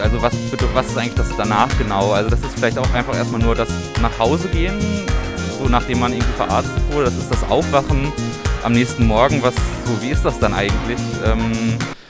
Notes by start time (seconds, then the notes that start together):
Already playing: A#3 A#4 F5 A#5
0.04 A#1 A#3 C#5, kick, closed hi-hat, cabasa, shaker
0.19 A#5, closed hi-hat, high conga, shaker
0.32 A#2 C5, open hi-hat, high conga, low conga, cabasa, shaker
0.46 G#3 A#3 C#4 F4, muted fingered electric bass stroke, closed hi-hat, cabasa, shaker
0.60 A#1 G#4, kick, clap, closed hi-hat, cabasa, shaker
0.75 cross-stick, closed hi-hat, shaker
0.88 A#2 A#4, open hi-hat, cabasa, shaker
1.03 closed hi-hat, cabasa, shaker
1.16 A#1 A#4 C#5, kick, closed hi-hat, cabasa, shaker
1.30 A#5, cross-stick, closed hi-hat, shaker
1.44 A#2 D#5, open hi-hat, cabasa, shaker
1.59 muted fingered electric bass stroke, closed hi-hat, high conga, low conga, cabasa, shaker
1.71 A#1 C#5, kick, clap, closed hi-hat, cabasa, shaker
1.87 closed hi-hat, shaker
2.00 A#2, open hi-hat, cabasa, shaker
2.15 A#4, closed hi-hat, high conga, low conga, cabasa, shaker
2.29 A#1 A#3, kick, closed hi-hat, cabasa, shaker
2.43 A#5, clap, closed hi-hat, shaker
2.56 A#2, open hi-hat, cabasa, shaker
2.71 G#3 C4 C#4 F4, closed hi-hat, high conga, low conga, cabasa, shaker
2.84 A#1 G#4, kick, clap, closed hi-hat, cabasa, shaker
2.99 closed hi-hat, shaker
3.13 A#2 A#4, cross-stick, open hi-hat, cabasa, shaker
3.27 closed hi-hat, cabasa, shaker
3.41 F1 F4 G#4 C5 D#5, kick, closed hi-hat, cabasa, shaker
3.55 F5, cross-stick, closed hi-hat, shaker
3.69 F2 A#4, open hi-hat, cabasa, shaker
3.83 muted fingered electric bass stroke, closed hi-hat, high conga, cabasa, shaker
3.96 F1 F4, kick, clap, closed hi-hat, cabasa, shaker
4.12 closed hi-hat, shaker
4.24 F2 A#4, open hi-hat, cabasa, shaker
4.39 F4, closed hi-hat, high conga, cabasa, shaker
4.53 F1 F3, kick, closed hi-hat, cabasa, shaker
4.68 F5, closed hi-hat, high conga, shaker
4.80 F2, open hi-hat, high conga, low conga, cabasa, shaker
4.95 G#3 C4 D#4 G4, muted fingered electric bass stroke, closed hi-hat, cabasa, shaker
5.09 F1 D#4, kick, clap, closed hi-hat, cabasa, shaker
5.23 cross-stick, closed hi-hat, shaker
5.36 F2 F4, open hi-hat, cabasa, shaker
5.51 closed hi-hat, cabasa, shaker
5.65 F1 F4 G#4, kick, closed hi-hat, cabasa, shaker
5.80 F5, cross-stick, closed hi-hat, shaker
5.93 F2 G4 A#4, open hi-hat, cabasa, shaker
6.08 muted fingered electric bass stroke, closed hi-hat, high conga, low conga, cabasa, shaker
6.21 F1 F4 G#4, kick, clap, closed hi-hat, cabasa, shaker
6.35 closed hi-hat, shaker
6.49 F2 F4, open hi-hat, cabasa, shaker
6.64 F4, closed hi-hat, high conga, low conga, cabasa, shaker
6.77 F1 F3, kick, closed hi-hat, cabasa, shaker
6.92 F5, clap, closed hi-hat, shaker
7.05 F2, open hi-hat, cabasa, shaker
7.19 G#3 C4 D#4 G4, muted fingered electric bass stroke, closed hi-hat, high conga, low conga, cabasa, shaker
7.33 F1 D#4, kick, clap, closed hi-hat, cabasa, shaker
7.48 closed hi-hat, shaker
7.61 F2 F4, cross-stick, open hi-hat, cabasa, shaker
7.76 closed hi-hat, cabasa, shaker
7.89 A#1 A#3 G#4 A#4 C#6, kick, closed hi-hat, cabasa, shaker
8.04 A#5, cross-stick, closed hi-hat, shaker
8.17 A#2 D#5, open hi-hat, cabasa, shaker
8.32 muted fingered electric bass stroke, closed hi-hat, high conga, cabasa, shaker
8.45 A#1 A#4, kick, clap, closed hi-hat, cabasa, shaker
8.61 closed hi-hat, shaker
8.74 A#2 A#4, open hi-hat, cabasa, shaker
8.88 A#4, closed hi-hat, high conga, cabasa, shaker
9.01 A#1 A#3 G#4, kick, closed hi-hat, cabasa, shaker
9.16 G4 A#5, closed hi-hat, high conga, shaker
9.29 A#2, open hi-hat, high conga, low conga, cabasa, shaker
9.43 G#3 C4 C#4 F4, muted fingered electric bass stroke, closed hi-hat, cabasa, shaker
9.57 A#1 F4 G#4, kick, clap, closed hi-hat, cabasa, shaker
9.73 D#4, cross-stick, closed hi-hat, shaker
9.86 A#2 A#4, open hi-hat, cabasa, shaker
10.00 closed hi-hat, cabasa, shaker
10.14 A#1 F4 A#4, kick, closed hi-hat, cabasa, shaker
10.29 A#5, cross-stick, closed hi-hat, shaker
10.42 A#2 D#5, kick, open hi-hat, cabasa, shaker
10.56 muted fingered electric bass stroke, closed hi-hat, high conga, low conga, cabasa, shaker
10.70 A#1 A#4, kick, clap, closed hi-hat, cabasa, shaker
10.84 closed hi-hat, shaker
10.97 A#2, open hi-hat, cabasa, shaker
11.13 A#4, closed hi-hat, high conga, low conga, cabasa, shaker
11.26 A#1 A#3, kick, closed hi-hat, cabasa, shaker
11.40 A#5, clap, closed hi-hat, shaker
11.54 A#2, open hi-hat, cabasa, shaker
11.68 G#3 C4 C#4 F4, closed hi-hat, high conga, low conga, cabasa, shaker
11.81 F5, clap, closed hi-hat, high tom, cabasa, shaker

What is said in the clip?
Also was, was ist eigentlich das danach genau? Also das ist vielleicht auch einfach erstmal nur das nach Hause gehen, so nachdem man irgendwie verarztet wurde. Das ist das Aufwachen am nächsten Morgen. Was so, wie ist das dann eigentlich? Ähm,